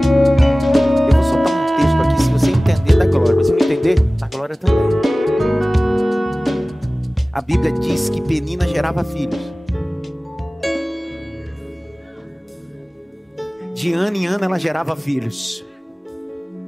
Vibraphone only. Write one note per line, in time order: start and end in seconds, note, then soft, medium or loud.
0.00 0.26 B3 medium
0.00 0.27 D#4 medium
0.00 0.28 E4 medium
0.00 0.28 C#5 medium
0.37 1.38 B3 medium
0.37 1.39 C#4 medium
0.37 1.40 C#5 medium
0.37 1.39 D#5 medium
2.88 3.89 E4 medium
2.88 3.89 F#4 medium
2.88 3.88 G#4 medium
2.88 3.90 A4 medium
4.66 5.39 E4 medium
4.66 5.39 F#4 medium
4.66 5.38 G#4 medium
4.66 5.40 A4 medium
5.38 6.54 G#3 medium
5.38 5.47 A#3 medium
5.38 6.55 F#4 medium
5.38 6.56 A#4 medium
5.45 6.58 B3 medium
7.51 8.26 G#3 medium
7.51 8.27 B3 medium
7.51 8.28 F#4 medium
7.56 8.28 A#4 medium
8.59 9.59 F3 medium
8.59 9.60 D4 medium
8.59 9.60 E4 medium
8.59 9.61 C5 medium
10.25 10.39 C5 soft
10.25 10.38 A5 medium
10.39 10.60 A4 medium
10.39 10.59 F5 medium
10.60 10.74 E5 medium
10.75 10.95 F4 soft
10.75 10.95 D5 medium
10.96 11.10 E4 soft
10.96 11.30 C5 medium
11.08 12.25 B3 medium
11.08 12.26 D#4 medium
11.08 12.26 E4 medium
11.08 12.27 C#5 medium
13.22 13.97 B3 medium
13.22 13.98 D#4 medium
13.22 13.99 E4 medium
13.22 13.99 C#5 medium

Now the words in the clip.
Eu vou soltar um texto aqui, se você entender da glória, mas se não entender, da glória também. A Bíblia diz que Penina gerava filhos. De ano em ano ela gerava filhos.